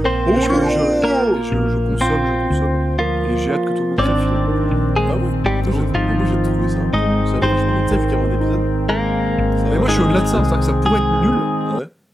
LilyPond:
<<
  \new Staff \with { instrumentName = "Clean electric guitar" } { \time 4/4 \key aes \lydian \tempo 4 = 61 << { c''4 bes'4 c''4 f4 | d''4 aes8 g8 f4 ees''8 c''8~ | c''4 bes'4 aes'4. r8 | } \\ { c'4 bes4 c'4 f'4 | d'4 aes'8 g'8 f'4 ees'8 c'8~ | c'4 bes4 aes4 aes'4 | } >> }
  \new Staff \with { instrumentName = "Grand piano" } { \time 4/4 \key aes \lydian bes8 f'8 bes4 f'4 bes8 f'8 | c'8 ees4. ees'4 aes8 ees'8 | ees8 ees'8 aes4 ees'4 aes8 ees'8 | }
  \new Staff \with { instrumentName = "Pipe organ" } { \clef bass \time 4/4 \key aes \lydian r1 | <ees c'>1~ | <ees c'>1 | }
  \new Staff \with { instrumentName = "Fingered electric bass" } { \clef bass \time 4/4 \key aes \lydian bes,,4. bes,,4 d,4 r8 | aes,,8. bes,,8. aes,,8 aes,,4 aes,,8 g,,8 | aes,,4. aes,,4 c,4 r8 | }
>>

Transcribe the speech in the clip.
Oh Et je- non Et je, je consomme, je consomme. Et j'ai hâte que tout le monde crève finalement. Quoi, genre. Ah ouais Moi, Ah j'ai- ouais, ouais. Mais moi, j'ai trouvé ça un peu nul. Ça allait vachement vite. Tu sais, vu a moins d'épisodes. ça Mais moi, je suis au-delà de ça. C'est-à-dire que ça pourrait être nul, Ouais.